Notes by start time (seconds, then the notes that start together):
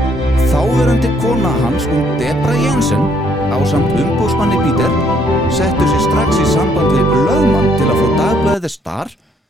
Already playing: C2 C3 E4 G4 C5
0.00 G3 E4 C5 G5
0.16 C2 C3 E4 C5 G5
0.33 E4 C5 G5
0.50 C3 G3 E4 C5 G5
0.55 E4
0.60 A4
0.64 E4 C5
0.68 C2 C3 C5 A5
0.85 E4 C5 A5
1.00 A3 E4 C5 A5
1.18 C2 C3 E4 C5 A5
1.35 E4 C5 A5
1.52 D3 A3 E4 C5 A5
1.57 D4
1.61 G4
1.66 B4 G5
1.70 D2 D3 D4 B4
1.87 D4 B4 G5
2.03 D3 B3 D4 G4 B4 G5
2.08 E4
2.12 F#4
2.17 A4
2.21 D2 D3 E4 A4 F#5 A5
2.38 E4 A4 F#5
2.54 F#3 E4 A4 F#5 D6
2.72 G1 G2 D3 G3 D4 G4 B4 B5
2.90 G1 G2 D3 G3
3.06 G1 G2 D3 G4 A5
3.22 G1 G2 D3 G3 D4 G4 B4 D5 G5
3.40 G1 G2 G3 B4
3.58 G1 G2 D3 F#5
3.73 E1 E2 E3 G3 B3 E4 G4 G5
3.90 E1 E2 G3 E4
4.07 E1 E2 E3 G4 A5
4.25 E1 E2 E3 G3 B3 G4 B4 G5 B5
4.42 E1 E2 G3 G4
4.58 E1 E2 E3 G3 E6
4.75 E1 E2 C3 E3 G3 C4 G4 C5 E5 C6
4.92 E1 E2 G3 E4
5.08 E1 E2 E3 G4 B5
5.26 E1 E2 C3 C5 A5
5.42 E1 E2 G3 G4
5.59 E1 E2 E3 G3 G5
5.75 D2 D3 G3 D4 G4 B4 D5 B5
5.93 D2 G3
6.10 D2 D3 G4 D5 C6
6.26 D2 D3 E3 F#3 E4 F#4 A4 D6
6.45 D2 F#3 A3
6.60 D2 F#3 E4 D5
6.77 G1 G2 G3 G4 B4 D6
6.94 D3 G3 G4 B4
7.11 G3 G4 B4 B5
7.28 G1 G2 G3 G4 B4 D5 A5
7.45 G3 G4 B4
7.62 G3 G4 B4 G5
7.79 D#2 D#3 G3 G4 A#4 C6
7.96 G3 D#4 G4 A#4
8.13 G3 G4 A#4 A#5
8.30 D#2 G3 G4 A#4 G5 A#5
8.46 G3 G4 A#4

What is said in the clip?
þáverandi kona hans hún Debra Jensen á samt umbóðsmanni Peter settu sig strax í samband við lögmann til að fá dagblæðið Star